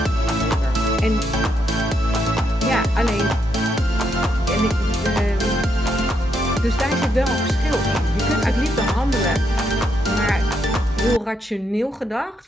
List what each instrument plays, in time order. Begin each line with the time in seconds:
Already playing: analog synth pad A3
0.05 analog synth bass A1, analog synth pad C#3 E3 E4, supersaw synth E4, analog synth lead E6, kick, closed hi-hat, ride
0.17 closed hi-hat
0.28 clap, open hi-hat
0.40 analog synth bass A1, supersaw synth A3 C#4 E4 C#5 E5, analog synth lead E6, closed hi-hat
0.52 kick, clap, closed hi-hat, ride
0.64 closed hi-hat
0.75 analog synth bass A1, supersaw synth A3 C#4 E4 C#5 E5, analog synth lead E6, open hi-hat
0.87 closed hi-hat
0.98 supersaw synth A3 C#4 E4 C#5, analog synth lead E6, kick, closed hi-hat, ride
1.10 closed hi-hat
1.22 open hi-hat
1.33 analog synth bass A1, supersaw synth A3 C#4 E4 C#5 G5, analog synth lead G6, closed hi-hat
1.45 kick, clap, closed hi-hat, ride
1.57 closed hi-hat
1.68 analog synth bass A1, supersaw synth A3 C#4 E4 C#5 G5, analog synth lead G6, open hi-hat
1.80 closed hi-hat
1.91 supersaw synth A3 C#4 E4 C#5, analog synth lead E6, kick, closed hi-hat, ride
2.03 closed hi-hat
2.15 clap, open hi-hat
2.26 analog synth bass A1, supersaw synth A3 C#4 E4 C#5 E5, analog synth lead E6, closed hi-hat
2.38 kick, clap, closed hi-hat, ride
2.50 closed hi-hat
2.61 analog synth bass A1, supersaw synth A3 C#4 E4 C#5 E5, analog synth lead E6, open hi-hat
2.73 closed hi-hat
2.85 supersaw synth A3 C#4 E4 C#5 E5, kick, closed hi-hat, ride
2.96 closed hi-hat
3.08 clap, open hi-hat
3.19 analog synth bass A1, supersaw synth A3 C#4 E4 C#5 G5, analog synth lead G6, closed hi-hat
3.31 kick, clap, closed hi-hat, ride
3.43 closed hi-hat
3.54 analog synth bass A2, supersaw synth A3 C#4 E4 C#5 G5, analog synth lead G6, open hi-hat
3.66 closed hi-hat
3.78 analog synth bass F1, analog synth pad C3 F3 F4, supersaw synth A3 C4 F4 C5 F5, analog synth lead F6, kick, closed hi-hat, ride
3.89 closed hi-hat
4.01 clap, open hi-hat
4.12 analog synth bass F1, supersaw synth A3 C4 F4 C5 F5, analog synth lead F6, closed hi-hat
4.24 kick, clap, closed hi-hat, ride
4.36 closed hi-hat
4.47 analog synth bass F1, supersaw synth A3 C4 F4 C5 D5, analog synth lead D6, open hi-hat
4.59 closed hi-hat
4.71 supersaw synth A3 C4 F4 C5 F5, analog synth lead F6, kick, closed hi-hat, ride
4.82 closed hi-hat
4.94 open hi-hat
5.05 analog synth bass F1, supersaw synth A3 C4 F4 C5 G5, analog synth lead G6, closed hi-hat
5.17 kick, clap, closed hi-hat, ride
5.29 closed hi-hat
5.40 analog synth bass F1, supersaw synth A3 C4 F4 C5 G5, analog synth lead G6, open hi-hat
5.52 closed hi-hat
5.64 supersaw synth A3 F4 F5, analog synth pad G4, analog synth lead F6, kick, closed hi-hat, ride
5.75 closed hi-hat
5.87 clap, open hi-hat
5.98 analog synth bass F1, supersaw synth A3 C4 F4 C5 F5, analog synth lead F6, closed hi-hat
6.10 kick, clap, closed hi-hat, ride
6.22 closed hi-hat
6.33 analog synth bass F1, supersaw synth A3 C4 F4 C5 D5, analog synth lead D6, open hi-hat
6.45 closed hi-hat
6.57 supersaw synth A3 C4 F4 C5, analog synth lead F6, kick, closed hi-hat, ride
6.68 closed hi-hat
6.80 clap, open hi-hat
6.91 analog synth bass F2, supersaw synth A3 C4 F4 C5 G5, analog synth lead G6, closed hi-hat
7.03 kick, clap, closed hi-hat, ride
7.15 closed hi-hat
7.26 analog synth bass F2, supersaw synth A3 C4 F4 C5 G5, analog synth lead G6, open hi-hat
7.38 closed hi-hat
7.50 analog synth bass G1, analog synth pad A#2 D3 G3, supersaw synth A3 D4 G4 A#4 G5, analog synth lead G6, kick, closed hi-hat, ride
7.61 closed hi-hat
7.73 clap, open hi-hat
7.85 analog synth bass G1, supersaw synth A3 D4 G4 A#4 G5, analog synth lead G6, closed hi-hat
7.96 kick, clap, closed hi-hat, ride
8.08 closed hi-hat
8.19 analog synth bass G1, supersaw synth A3 D4 G4 A#4 F5, analog synth lead F6, open hi-hat
8.31 closed hi-hat
8.43 supersaw synth A3 D4 G4 A#4 G5, analog synth lead G6, kick, closed hi-hat, ride
8.54 closed hi-hat
8.66 open hi-hat
8.78 analog synth bass G1, supersaw synth A3 D4 G4 A#4 A5, analog synth lead A6, closed hi-hat
8.89 kick, clap, closed hi-hat, ride
9.01 closed hi-hat
9.12 analog synth bass G1, supersaw synth A3 D4 G4 A#4 A5, analog synth lead A6, open hi-hat
9.24 closed hi-hat
9.36 supersaw synth A3 D4 G4 A#4 G5, analog synth lead G6, kick, closed hi-hat, ride
9.47 closed hi-hat
9.59 clap, open hi-hat
9.71 analog synth bass G1, supersaw synth A3 D4 G4 A#4 G5, analog synth lead G6, closed hi-hat
9.82 kick, clap, closed hi-hat, ride
9.94 closed hi-hat
10.05 analog synth bass G1, supersaw synth A3 D4 G4 A#4 F5, analog synth lead F6, open hi-hat
10.17 closed hi-hat
10.29 supersaw synth A3 D4 G4 A#4 G5, analog synth lead G6, kick, closed hi-hat, ride
10.40 closed hi-hat
10.52 clap, open hi-hat
10.64 analog synth bass G1, supersaw synth A3 D4 G4 A#4 A5, analog synth lead A6, closed hi-hat
10.75 kick, clap, closed hi-hat, ride
10.87 closed hi-hat
10.98 analog synth bass G1, supersaw synth A3 D4 G4 A#4 A5, analog synth lead A6, open hi-hat
11.10 closed hi-hat